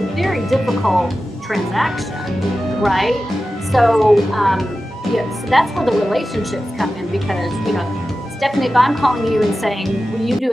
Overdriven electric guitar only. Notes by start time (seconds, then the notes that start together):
0.09 G2
0.23 D3
0.52 A2
0.68 G2
0.97 E2
1.11 E2
1.54 A#2
1.84 D3
2.27 F#3
2.41 B2
2.85 E2
3.29 E2
3.58 G2
3.73 D3
4.02 A2
4.17 G2
4.47 E2
4.61 E2
5.04 A#2
5.48 D3
5.91 E3
6.35 E2
6.78 E2
7.08 G2
7.22 D3
7.51 A2
7.66 G2
7.95 E2
8.09 E2
8.53 A#2
8.97 D3
9.42 E3
9.85 A2
10.29 A2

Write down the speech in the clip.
very difficult transaction, right? So, um, yeah, so that's where the relationships come in because, you know, Stephanie, if I'm calling you and saying, will you do